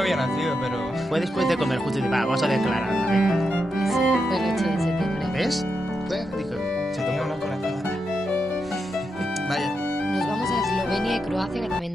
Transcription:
0.05 G2 B3 B5
0.28 G3 D4 G4
0.71 G3 D4 G4
0.92 E3 E5
1.14 G3 D4 G4 G5
1.35 C2 C4 C6
1.57 G3 B3 E4 G4 B5
1.79 A3 A5
2.00 G3 E4 G4 G5
2.22 C4 C6
2.43 G3 A3 E4 G4 A5
2.65 B1 B3 B5
2.86 G3 A3 D4 G4 A5
3.08 G3 G5
3.29 E3 G3 D4 G4 E5
3.50 F3 F5
3.71 G3 D4 G4 G5
3.93 E2 C4 C6
4.14 G3 B3 E4 G4 B5
4.36 A3 A5
4.57 G3 E4 G4 G5
4.78 E2 E3 E5
4.99 G3 A3 C#4 G4 G5
5.21 D2 F#3 F#5
5.44 A3 D4 A4
5.88 A3 D4 A4
6.11 D5
6.32 A3 D4 A4 C5
6.54 G2 B4 D5
6.76 D3
6.98 B3 G4 E5
7.20 D4 C5
7.41 G2 D5
7.63 D3 E5
7.84 F#2 A4 F#5
8.06 F#3 E5
8.28 C4 F#4 D5
8.49 D4 D5
8.71 F#2 F#5
8.93 F#3 E5
9.13 G2 E4 G5
9.35 D3
9.56 B3 D4 A5
9.78 D4 F#5
9.99 G2 G5
10.21 D3 A5
10.43 B1 G4 B5
10.64 B2 A5
10.85 B3 E4 G5
11.06 D4 G5
11.27 B1 D4
11.50 B2
11.70 C2 F#4 A5

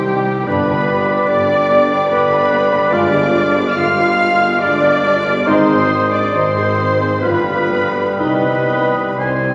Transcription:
Already playing: C2 C3 D#3 G3 C4 D#4 G4 C5 D#5 G5 C6 D#6
0.06 G3 C4 D#4
0.26 G3 C4 G4
0.46 G1 G2 G3 B3 D4 G4 B4 D5 B5
0.68 D3 D4 B4
0.88 B3 G4
1.08 D4 B4 D5
1.28 G1 B3 D4 G4 D5 D6
1.49 D4 B4 G5
1.69 B3 G4 D6
1.89 D4 B4 G5
2.09 G1 B3 G4 B4 D5 B5
2.30 D4 G4 B4
2.50 B3 D4 G4
2.71 D3 D4 B4
2.90 G1 G2 G#3 D4 F4 D5 F5 D6
3.12 D3 B3 G4
3.34 G#3 F4 G#4
3.55 B3 G4 B4
3.75 G1 G#3 F4 F5 F6
3.97 B3 G4 G#5
4.18 G#3 F4 B5
4.40 B3 G4 G#5
4.60 G1 G#3 D4 F4 B4 D5 D6
4.83 B3 G4 G#4
5.05 G#3 F4
5.26 D3 B3 G4
5.47 G#1 G#2 G#3 C4 D#4 C5 D#5 C6
5.70 D#3 C4 G#4
5.91 G#3 D#4 G#4
6.11 C4 D4 G#4 C5 D5 D6
6.33 G#1 G#3 C4 D#4 C5 D#5 C6
6.56 C4 G#4 G#5
6.78 G#3 D#4 C6
7.00 C4 G#4 G#5
7.22 G1 G2 F3 G3 B3 F4 B4 F5 B5
7.46 D3 G3 G4
7.70 F3 F4 G4
7.95 G3 G4 D5
8.19 C2 C3 D#3 G3 B3 D#4 B4 D#5 B5
8.44 G3 C4
8.69 D#3 D#4 G4
8.94 G3 C4 D#5
9.19 C2 D#3 C4 D#4 G4 C5 G#5 C6
9.43 G3 C4 G5

